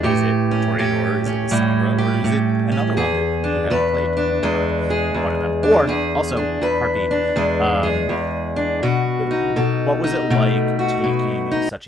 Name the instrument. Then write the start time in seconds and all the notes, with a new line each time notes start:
steel-string acoustic guitar
Already playing: E3
0.03 A2 G4
0.51 C#4
0.79 A2 G4
1.26 C#4
1.51 A2 G3
1.98 G4
2.24 A2
2.72 C#4
2.97 E2 G#4
3.44 D4
3.70 E2 B4
4.17 D4
4.43 E2 G#3
4.90 G#4
5.14 E2
5.63 D4
5.87 E2 G#4
6.37 D4
6.62 E2 B4
7.11 D4
7.36 E2 G#3
7.83 G#4
8.09 E2
8.56 D4
8.83 B2 F#4
9.31 D#4
9.56 B2 A4
10.04 D#4
10.30 B2 A3
10.79 F#4
11.04 B2
11.51 D#4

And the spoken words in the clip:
Is it Toreador? Is it Lasombra? Or is it another one that you haven't played on one of them? Or also, part B, um, what was it like taking such